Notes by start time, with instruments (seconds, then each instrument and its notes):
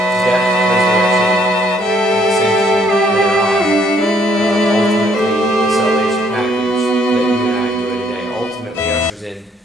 Already playing: viola F#3, cello B4, violin D#5 A5
1.82 viola G3, cello A4, violin E5 G5
2.89 cello G4, violin E5 G5
3.45 violin F#5
3.64 cello D4
3.98 viola G#3, cello E4, violin D5 E5
5.13 viola A3, cello G4, violin C5 E5
6.34 viola B3, cello F#4, violin B4 D#5
8.76 cello E2, violin B3 E5